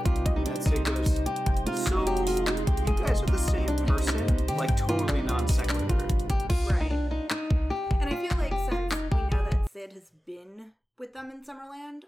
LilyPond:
<<
  \new Staff \with { instrumentName = "Synth pluck" } { \time 4/4 \key c \minor \tempo 4 = 149 r8 ees''8 r2 r8 g''8 | r8 f''8 r2 r8 ees''8 | r8 ees''8 r2 r8 g''8 | r8 d''8 r2. |
r1 | r1 | }
  \new Staff \with { instrumentName = "Ambient pad" } { \time 4/4 \key c \minor << { c'''1~ | c'''1~ | c'''1 | b''1 |
r1 | r1 | } \\ { <g' c'' ees''>1 | <aes' f''>1 | <g' c''>1 | <g' b' d''>1 |
r1 | r1 | } >> }
  \new Staff \with { instrumentName = "Nylon-string guitar" } { \time 4/4 \key c \minor f'8. ees'16 d'8 ees'8 ees'4 g'4 | f'8. ees'16 g'8 f'8 ees'8 g'8 aes'4 | f'8. ees'16 d'8 ees'8 ees'4 g'4 | f'8. ees'16 f'8 ees'8 d'8 f'4 g'8 |
f'8. ees'16 d'8 ees'8 ees'4 g'4 | f'8. ees'16 g'8 f'8 ees'8 g'8 aes'4 | }
  \new Staff \with { instrumentName = "Tine electric piano" } { \time 4/4 \key c \minor <c g ees' g'>1 | <c aes ees' f'>1 | <c g ees' g'>1 | <b, g d' g'>1 |
r1 | r1 | }
  \new Staff \with { instrumentName = "808-style bass" } { \clef bass \time 4/4 \key c \minor c,8 c,8 r8 c,4 c,8 r8 f,,8 | r8 f,,2 c,8 f,,8 f,,8 | c,8 c,4 c,8. g,16 c,8 ees8 g,8~ | g,8 g,,8 d,8 b,,8. g,16 g,,8 g,,8 g,,8 |
c,8 c,8. b,,8 r8. c,8 r8 f,,8 | r8 f,,2 c,8 f,,8 f,,8 | }
  \new DrumStaff \with { instrumentName = "Drums" } \drummode { \time 4/4 <hh bd>16 hh16 <hh bd>8 hh16 hh16 bd16 hh16 <hc hh>16 hh16 <hh bd>16 hh16 hh16 hh16 <hh bd>16 hh16 | hh16 hh16 <hc hh bd>8 hh16 hh16 hho16 hh16 <hc hh>16 hh16 <hh bd>16 hh16 <hh bd>16 hh16 <hh bd>16 hh16 | <hh bd>16 hh16 <hh bd>8 hh16 hh16 bd16 hh16 <hc hh>16 hh16 <hh bd>16 hh16 hh16 hh16 <hh bd>16 hh16 | hh16 hh16 <hc hh bd>8 hh16 hh16 <hho bd>16 hh32 hh32 <hc hh>32 hh32 hh16 <hh bd>16 hh16 <hh bd>16 hh16 <hh bd>16 hh16 |
<cymc bd>8 bd8 r4 hc8 bd8 r8 bd8 | r8 <hc bd>8 r4 hc8 bd8 bd8 bd8 | }
>>